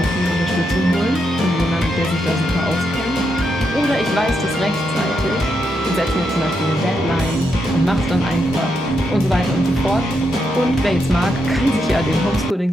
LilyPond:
<<
  \new Staff \with { instrumentName = "Lead electric guitar" } { \time 4/4 \key f \mixolydian \tempo 4 = 134 a''8 a''4. f''8 ees''8 d''4 | c''8 f''2 f''4 g''8~ | g''8 g''4. f''2 | e''2. r4 |
\key c \mixolydian r1 | r1 | r1 | }
  \new Staff \with { instrumentName = "String machine" } { \time 4/4 \key f \mixolydian \tuplet 3/2 { <des' ges' bes'>8 <c' f' a' f''>4~ } <c' f' a' f''>2.~ | <c' f' a' f''>1 | <ees' g' bes' f''>1 | <c' g' bes' e''>1 |
\key c \mixolydian <c' f' a' f''>1~ | <c' f' a' f''>1 | <c' f' a'>1 | }
  \new Staff \with { instrumentName = "Distorted electric guitar" } { \clef bass \time 4/4 \key f \mixolydian <f, c f a c' f'>1 | <f, c f a c' f'>1 | <ees bes ees' g'>1 | <c e g c' g'>1 |
\key c \mixolydian <f, c>16 <f, c>8 <bes, f>16 <f, c>16 <f, c>16 <f, c>16 <f, c>16 <f, c>16 <bes, f>16 <f, c>16 <f, c>16 <ees bes ees'>8. <f, c>16 | <f, c>16 <f, c>8 <bes, f>16 <f, c>16 <f, c>16 <f, c>16 <f, c>16 <f, c>16 <bes, f>16 <f, c>16 <f, c>16 <ees bes ees'>8. <f, c>16 | <f, c>16 <f, c>8 <bes, f>16 <f, c>16 <f, c>16 <f, c>16 <f, c>16 <ees bes ees'>8 <f, c f>8 <b, ges b>8 <f, c f>8 | }
  \new Staff \with { instrumentName = "Overdriven electric guitar" } { \clef bass \time 4/4 \key f \mixolydian f8 f8 f'8 c'8 f'8 f8 c'8 f8 | f8 f8 f'8 c'8 f'8 f8 c'8 f8 | ees8 f8 ees'8 g8 ees'8 f8 g8 f8 | c8 g8 e'8 bes8 e'8 g8 bes8 g8 |
\key c \mixolydian <f, c>16 <f, c>8 <bes, f>16 <f, c>16 <f, c>16 <f, c>16 <f, c>16 <f, c>16 <bes, f>16 <f, c>16 <f, c>16 <ees bes ees'>8. <f, c>16 | <f, c>16 <f, c>8 <bes, f>16 <f, c>16 <f, c>16 <f, c>16 <f, c>16 <f, c>16 <bes, f>16 <f, c>16 <f, c>16 <ees bes ees'>8. <f, c>16 | <f, c>16 <f, c>8 <bes, f>16 <f, c>16 <f, c>16 <f, c>16 <f, c>16 <ees bes ees'>8 <f, c f>8 <b, ges b>8 <f, c f>8 | }
  \new Staff \with { instrumentName = "Fingered electric bass" } { \clef bass \time 4/4 \key f \mixolydian f,4. f,2 f,8 | f,4. f,4 c,4 f,8 | ees,4. ees,2 d,8 | c,4. c,4 g,8 a,8 g,8 |
\key c \mixolydian f,,16 f,,8 bes,,16 f,,16 f,,16 f,,16 f,,16 f,,16 bes,,16 f,,16 f,,16 ees,8. f,,16 | f,,16 f,,8 bes,,16 f,,16 f,,16 f,,16 f,,16 f,,16 bes,,16 f,,16 f,,16 ees,8. f,,16 | f,,16 f,,8 bes,,16 f,,16 f,,16 f,,16 f,,16 ees,8 f,,8 b,,8 f,,8 | }
  \new DrumStaff \with { instrumentName = "Drums" } \drummode { \time 4/4 <cymc bd cymr>8 cymr8 <cymr sn>8 <bd cymr>8 cymr8 cymr8 <cymr sn>8 <bd cymr>8 | <bd cymr>8 cymr16 sn16 <cymr sn>8 <bd cymr>8 cymr8 cymr8 <cymr sn>8 <bd cymr>8 | <bd cymr>8 cymr8 <cymr sn>8 <bd cymr>16 sn16 cymr8 cymr8 <cymr sn>8 <bd cymr>8 | <bd cymr>8 cymr16 sn16 <cymr sn>8 <bd cymr>16 sn16 cymr8 cymr8 sn8 toml16 tomfh16 |
<cymc bd>8 cymr16 bd16 <cymr sn>8 cymr16 bd16 cymr8 cymr16 sn16 <cymr sn>8 cymr8 | <bd cymr>8 cymr16 bd16 <cymr sn>8 cymr16 bd16 cymr8 cymr8 <cymr sn>8 cymr8 | <bd cymr>8 cymr16 bd16 <cymr sn>8 cymr16 bd16 cymr8 <bd cymr>16 sn16 <cymr sn>8 <bd cymr>8 | }
>>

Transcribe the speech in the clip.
ich mir Unterstützung holen von jemandem, der sich da super auskennt. Oder ich weiß das rechtzeitig und setze mir zum Beispiel eine Deadline und mache es dann einfach und so weiter und so fort. Und wer jetzt mag, kann sich ja den Homeschooling